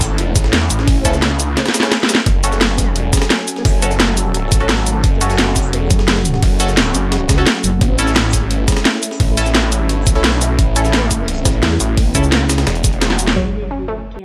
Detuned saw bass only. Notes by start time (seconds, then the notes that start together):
Already playing: A1
0.36 A1
0.53 E2
0.70 A1
1.05 C#2
2.26 F#1
2.86 F1
3.65 F#1
4.52 G#1
5.04 F#1
5.64 F1
6.43 F#1
6.95 F#1
7.81 A1
8.41 G#1
9.20 A1
9.80 G#1
10.07 B1
10.59 A1
11.45 A1
11.80 A1
12.67 E1